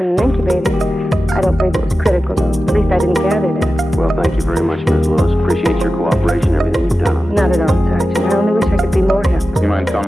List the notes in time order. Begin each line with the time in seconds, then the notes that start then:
0.17 D#2 D#3 G3 A#3 G4 C5, kick, shaker
0.50 A#4, shaker
0.64 D#3 G3 A#3 F#4 A#4, kick, cross-stick, shaker
0.74 G4
0.80 D#5, shaker
1.12 F2 D#5, kick, cross-stick, shaker
1.29 F5, shaker
1.43 D#2, kick, shaker
1.60 D#5
1.74 C5, kick, cross-stick, shaker
1.90 D#2, shaker
2.06 C2 A#4, cross-stick, shaker
2.36 A#1 D#3 G3 A#3 G4, shaker
2.53 shaker
2.67 D#2 D#3 G3 A#3 G4 C5, kick, shaker
3.00 A#4, shaker
3.14 D#3 G3 A#3 G4 A#4, cross-stick, shaker
3.30 D#5, shaker
3.62 C2 D#5, cross-stick, shaker
3.79 F5, shaker
3.93 kick, shaker
4.10 D#5
4.24 A#1 C5, kick, cross-stick, shaker
4.40 shaker
4.56 F2 A#4, shaker
4.86 D#2 D#3 G3 A#3 G4, cross-stick, shaker
5.03 shaker
5.17 F2 F3 G#3 C4 G#4 C5, kick, shaker
5.50 A#4, shaker
5.64 F3 C4 E4 G#4 A#4, kick, cross-stick, shaker
5.74 F4
5.80 C5, shaker
6.12 G2 C5, kick, cross-stick, shaker
6.29 F5, shaker
6.43 F2, kick, shaker
6.60 D#5
6.74 C5, kick, cross-stick, shaker
6.90 F2, shaker
7.06 D#2 A#4, cross-stick, shaker
7.36 C2 F3 G#3 C4 G#4, shaker
7.53 shaker
7.67 F2 F3 G#3 C4 G#4 C5, kick, shaker
8.00 A#4, shaker
8.15 F3 G#3 C4 G4 A#4, cross-stick, shaker
8.24 G#4
8.30 C5, shaker
8.62 D#2 C5, kick, cross-stick, shaker
8.79 F5, shaker
8.93 kick, shaker
9.10 D#5
9.24 C2 C5, kick, cross-stick, shaker
9.40 shaker
9.56 F2 A#4 C5 D#5, shaker
9.87 D#2 A#4 D5, cross-stick, shaker